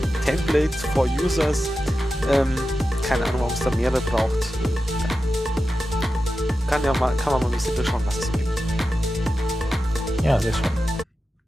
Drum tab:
RD |x---x---x---x---|x---x---x---x---|x---x---x---x---|x---x---x---x---|
HH |xxoxxxoxxxoxxxox|xxoxxxoxxxoxxxox|xxoxxxoxxxoxxxox|xxoxxxoxxxoxxxox|
SH |xxxxxxxxxxxxxxxx|xxxxxxxxxxxxxxxx|xxxxxxxxxxxxxxxx|xxxxxxxxxxxxxxxx|
CP |-x--x-------x---|-x--x------xx---|-x--x-------x---|-x--x-------x---|
SD |-r--r--r--r--r--|r--r--r--r--r--r|r--r--r--r--r--r|--r--r--r--r--r-|
BD |o---o---o---o---|o---o---o---o---|o---o---o---o---|o---o---o---o---|

RD |x---x---x---x---|x---x---x---x---|
HH |xxoxxxoxxxoxxxox|xxoxxxoxxxoxxxox|
SH |xxxxxxxxxxxxxxxx|xxxxxxxxxxxxxxxx|
CP |-x--x-------x---|-x--x------xx---|
SD |-r--r--r--r--r--|r--r--r--r--r--r|
BD |o---o---o---o---|o---o---o---o---|